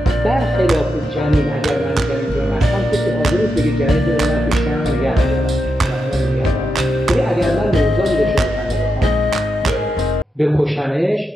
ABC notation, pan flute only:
X:1
M:4/4
L:1/8
Q:1/4=94
K:Bbmix
V:1 name="Pan flute"
d d c3 B3 | d4 d2 B2 | c2 c2 z c3 | e4 e2 B2 |]